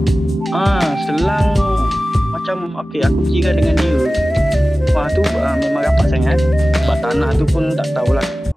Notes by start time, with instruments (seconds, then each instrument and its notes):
Already playing: upright bass D2, tine electric piano E3 A3 C4 D4 G4
0.07 kick, closed hi-hat, shaker
0.28 shaker
0.41 flute A5
0.46 flute G5, closed hi-hat
0.66 kick, snare, closed hi-hat, shaker
0.81 finger snap, snare, clap, closed hi-hat, shaker
1.02 shaker
1.18 upright bass D2, flute A5, closed hi-hat
1.38 kick, closed hi-hat, shaker
1.55 upright bass A1, flute D6, kick, closed hi-hat, shaker
1.77 shaker
1.91 muted upright bass stroke, closed hi-hat
2.13 upright bass A1, kick, closed hi-hat, shaker
3.00 tine electric piano A3 E4, kick, closed hi-hat
3.04 upright bass D2, tine electric piano C4 D4, shaker
3.09 tine electric piano G4
3.25 shaker
3.42 flute D5, closed hi-hat, shaker
3.62 kick, snare, shaker
3.78 flute C5, finger snap, snare, clap, closed hi-hat, shaker
3.98 shaker
4.05 flute D#5
4.14 upright bass E2, closed hi-hat, shaker
4.30 flute E5
4.35 upright bass D3, kick, closed hi-hat, shaker
4.51 upright bass D2, flute D5, closed hi-hat, shaker
4.73 shaker
4.79 flute C5
4.87 kick, closed hi-hat, shaker
5.04 flute D#5
5.09 upright bass E2, closed hi-hat, shaker
5.25 upright bass D#2, flute E5, finger snap, snare, clap, closed hi-hat, shaker
5.48 shaker
5.54 flute D#5
5.62 closed hi-hat
5.78 flute E5
5.83 upright bass C#2, closed hi-hat, shaker
5.97 tine electric piano E3 A3, kick, closed hi-hat
6.01 upright bass D2, tine electric piano C4 D4, flute D5, shaker
6.06 tine electric piano G4
6.22 shaker
6.28 flute C5
6.39 closed hi-hat, shaker
6.53 flute D#5
6.58 snare, shaker
6.75 flute E5, finger snap, snare, clap, closed hi-hat, shaker
6.95 shaker
7.03 flute A#4
7.11 upright bass D2, closed hi-hat, shaker
7.27 flute A4
7.31 upright bass D3, kick, closed hi-hat, shaker
7.48 flute C5, kick, closed hi-hat, shaker
7.70 shaker
7.77 flute D5
7.84 closed hi-hat, shaker
8.06 kick, closed hi-hat, shaker
8.22 finger snap, snare, clap, closed hi-hat, shaker
8.44 upright bass D2, shaker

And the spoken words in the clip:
Ah selang macam okey aku berjiran dengan dia. Rumah tu ah, memang rapat sangat. Sebab tanah tu pun tak tahulah